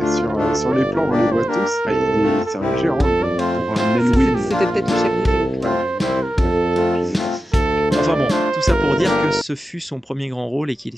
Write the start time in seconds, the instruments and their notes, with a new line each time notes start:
Already playing: tuba D2
0.00 accordion A3 D4 F4, trumpet F4
0.28 trumpet F4
0.37 accordion A3 D4 F4, trumpet A4
0.73 tuba G1, trumpet D5
0.93 trumpet A#4
1.10 accordion A#3 D4 G4, trumpet D5
1.32 trumpet C5
1.47 accordion A#3 D4 G4, trumpet A#4
1.85 tuba C2, trumpet A4
2.22 accordion A3 C4 F4
2.46 trumpet A4
2.60 tuba C2, accordion G3 C4 E4, trumpet G4
3.00 tuba F2, trumpet A4, kick, ride
3.23 trumpet D5
3.37 accordion A3 C4 F4, trumpet C5, ride
3.76 accordion A3 C4 F4, trumpet C5, snare, ride
3.99 trumpet A#4
4.13 tuba A#1, trumpet A4, kick, ride
4.35 trumpet G4
4.50 accordion A#3 D4 F4, trumpet F4, ride
4.82 trumpet F4
4.87 accordion A#3 D4 F4, trumpet A4, snare, ride
5.25 tuba C2, trumpet A4, kick, ride
5.62 accordion A3 C4 F4, trumpet C5, ride
6.00 tuba C2, accordion G3 C4 E4, trumpet C5, snare, ride
6.23 trumpet A#4
6.38 tuba F2, trumpet A4, kick, ride
6.76 accordion A3 C4 F4, ride
7.15 accordion A3 C4 F4, snare, ride
7.53 tuba D2, trumpet A4, kick, closed hi-hat
7.91 accordion A3 D4 F4, trumpet C5, snare, closed hi-hat
8.13 trumpet D5
8.29 accordion A3 D4 F4, trumpet C5, snare, closed hi-hat
8.67 tuba G1, trumpet A#4, kick, closed hi-hat
8.99 trumpet C5
9.05 accordion A#3 D4 G4, trumpet A#4, snare, closed hi-hat